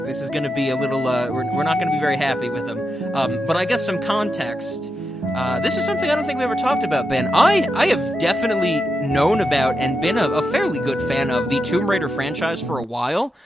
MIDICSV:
0, 0, Header, 1, 3, 480
1, 0, Start_track
1, 0, Tempo, 986842
1, 631, Time_signature, 4, 2, 24, 8
1, 3026, Tempo, 963082
1, 3986, Tempo, 941915
1, 6377, End_track
2, 0, Start_track
2, 0, Title_t, "Flute"
2, 0, Program_c, 0, 73
2, 24, Note_on_c, 0, 73, 44
2, 143, Note_on_c, 0, 76, 52
2, 150, Note_off_c, 0, 73, 0
2, 633, Note_on_c, 0, 78, 54
2, 640, Note_off_c, 0, 76, 0
2, 1104, Note_off_c, 0, 78, 0
2, 1107, Note_on_c, 0, 71, 53
2, 1344, Note_on_c, 0, 73, 43
2, 1351, Note_off_c, 0, 71, 0
2, 1456, Note_off_c, 0, 73, 0
2, 1459, Note_on_c, 0, 73, 50
2, 2283, Note_off_c, 0, 73, 0
2, 2543, Note_on_c, 0, 76, 57
2, 3029, Note_on_c, 0, 78, 60
2, 3037, Note_off_c, 0, 76, 0
2, 3509, Note_on_c, 0, 76, 60
2, 3516, Note_off_c, 0, 78, 0
2, 3753, Note_on_c, 0, 71, 49
2, 3760, Note_off_c, 0, 76, 0
2, 3869, Note_on_c, 0, 73, 49
2, 3877, Note_off_c, 0, 71, 0
2, 3982, Note_on_c, 0, 76, 58
2, 3989, Note_off_c, 0, 73, 0
2, 4459, Note_off_c, 0, 76, 0
2, 4462, Note_on_c, 0, 78, 61
2, 4951, Note_on_c, 0, 69, 60
2, 4958, Note_off_c, 0, 78, 0
2, 5189, Note_on_c, 0, 71, 56
2, 5196, Note_off_c, 0, 69, 0
2, 5307, Note_off_c, 0, 71, 0
2, 5310, Note_on_c, 0, 71, 59
2, 6126, Note_off_c, 0, 71, 0
2, 6377, End_track
3, 0, Start_track
3, 0, Title_t, "Grand piano"
3, 0, Program_c, 1, 0
3, 0, Control_c, 1, 64, 127
3, 0, Note_on_c, 1, 45, 26
3, 0, Note_on_c, 1, 52, 28
3, 0, Note_on_c, 1, 57, 27
3, 0, Note_on_c, 1, 61, 27
3, 0, Note_on_c, 1, 64, 27
3, 27, Note_off_c, 1, 61, 0
3, 27, Note_on_c, 1, 61, 26
3, 96, Note_off_c, 1, 52, 0
3, 143, Note_off_c, 1, 64, 0
3, 143, Note_on_c, 1, 64, 29
3, 218, Note_off_c, 1, 61, 0
3, 258, Note_on_c, 1, 61, 25
3, 337, Note_off_c, 1, 64, 0
3, 383, Note_off_c, 1, 57, 0
3, 383, Note_on_c, 1, 57, 26
3, 457, Note_off_c, 1, 61, 0
3, 505, Note_on_c, 1, 52, 25
3, 580, Note_off_c, 1, 57, 0
3, 611, Note_off_c, 1, 45, 0
3, 627, Note_on_c, 1, 45, 37
3, 629, Note_off_c, 1, 52, 0
3, 639, Control_c, 1, 64, 0
3, 724, Control_c, 1, 64, 127
3, 743, Note_on_c, 1, 54, 27
3, 863, Note_on_c, 1, 56, 28
3, 939, Note_off_c, 1, 54, 0
3, 982, Note_on_c, 1, 61, 27
3, 1058, Note_off_c, 1, 56, 0
3, 1105, Note_on_c, 1, 68, 28
3, 1177, Note_off_c, 1, 61, 0
3, 1224, Note_on_c, 1, 61, 29
3, 1296, Note_off_c, 1, 68, 0
3, 1345, Note_on_c, 1, 56, 30
3, 1414, Note_off_c, 1, 61, 0
3, 1462, Note_on_c, 1, 54, 26
3, 1533, Note_off_c, 1, 56, 0
3, 1559, Note_off_c, 1, 45, 0
3, 1574, Note_on_c, 1, 45, 32
3, 1579, Note_off_c, 1, 54, 0
3, 1589, Control_c, 1, 64, 0
3, 1674, Control_c, 1, 64, 127
3, 1690, Note_on_c, 1, 52, 29
3, 1812, Note_on_c, 1, 56, 29
3, 1886, Note_off_c, 1, 52, 0
3, 1927, Note_on_c, 1, 61, 28
3, 2008, Note_off_c, 1, 56, 0
3, 2052, Note_on_c, 1, 64, 31
3, 2127, Note_off_c, 1, 61, 0
3, 2168, Note_on_c, 1, 61, 28
3, 2250, Note_off_c, 1, 64, 0
3, 2289, Note_on_c, 1, 56, 29
3, 2368, Note_off_c, 1, 61, 0
3, 2414, Note_on_c, 1, 52, 29
3, 2489, Note_off_c, 1, 56, 0
3, 2521, Note_off_c, 1, 45, 0
3, 2539, Note_off_c, 1, 52, 0
3, 2542, Note_on_c, 1, 42, 38
3, 2552, Control_c, 1, 64, 0
3, 2646, Control_c, 1, 64, 127
3, 2659, Note_on_c, 1, 49, 27
3, 2784, Note_on_c, 1, 57, 31
3, 2854, Note_off_c, 1, 49, 0
3, 2901, Note_on_c, 1, 61, 30
3, 2977, Note_off_c, 1, 57, 0
3, 3026, Note_on_c, 1, 68, 31
3, 3096, Note_off_c, 1, 61, 0
3, 3144, Note_on_c, 1, 61, 30
3, 3219, Note_off_c, 1, 68, 0
3, 3266, Note_on_c, 1, 57, 32
3, 3337, Note_off_c, 1, 61, 0
3, 3388, Note_on_c, 1, 49, 28
3, 3458, Note_off_c, 1, 57, 0
3, 3485, Note_off_c, 1, 42, 0
3, 3504, Note_on_c, 1, 42, 31
3, 3578, Note_off_c, 1, 49, 0
3, 3627, Note_on_c, 1, 57, 30
3, 3748, Note_on_c, 1, 49, 33
3, 3819, Note_off_c, 1, 57, 0
3, 3865, Note_on_c, 1, 61, 32
3, 3939, Note_off_c, 1, 49, 0
3, 3988, Note_on_c, 1, 68, 35
3, 4058, Note_off_c, 1, 61, 0
3, 4108, Note_on_c, 1, 61, 29
3, 4181, Note_off_c, 1, 68, 0
3, 4229, Note_on_c, 1, 57, 33
3, 4301, Note_off_c, 1, 61, 0
3, 4352, Note_on_c, 1, 49, 33
3, 4421, Note_off_c, 1, 57, 0
3, 4447, Note_off_c, 1, 42, 0
3, 4470, Note_off_c, 1, 49, 0
3, 4473, Note_on_c, 1, 40, 43
3, 4475, Control_c, 1, 64, 0
3, 4547, Control_c, 1, 64, 127
3, 4595, Note_on_c, 1, 47, 33
3, 4711, Note_on_c, 1, 57, 34
3, 4784, Note_off_c, 1, 47, 0
3, 4830, Note_on_c, 1, 62, 31
3, 4903, Note_off_c, 1, 57, 0
3, 4950, Note_on_c, 1, 66, 34
3, 5023, Note_off_c, 1, 62, 0
3, 5067, Note_on_c, 1, 62, 36
3, 5143, Note_off_c, 1, 66, 0
3, 5192, Note_on_c, 1, 57, 35
3, 5261, Note_off_c, 1, 62, 0
3, 5311, Note_on_c, 1, 47, 30
3, 5384, Note_off_c, 1, 57, 0
3, 5413, Note_off_c, 1, 40, 0
3, 5432, Note_on_c, 1, 40, 32
3, 5503, Note_off_c, 1, 47, 0
3, 5552, Note_on_c, 1, 57, 33
3, 5673, Note_on_c, 1, 47, 36
3, 5742, Note_off_c, 1, 57, 0
3, 5790, Note_on_c, 1, 62, 35
3, 5861, Note_off_c, 1, 47, 0
3, 5907, Note_on_c, 1, 66, 40
3, 5978, Note_off_c, 1, 62, 0
3, 6025, Note_on_c, 1, 62, 33
3, 6096, Note_off_c, 1, 66, 0
3, 6144, Note_on_c, 1, 57, 35
3, 6216, Note_off_c, 1, 62, 0
3, 6265, Note_on_c, 1, 47, 36
3, 6338, Note_off_c, 1, 57, 0
3, 6367, Note_off_c, 1, 40, 0
3, 6377, Note_off_c, 1, 47, 0
3, 6377, End_track
0, 0, End_of_file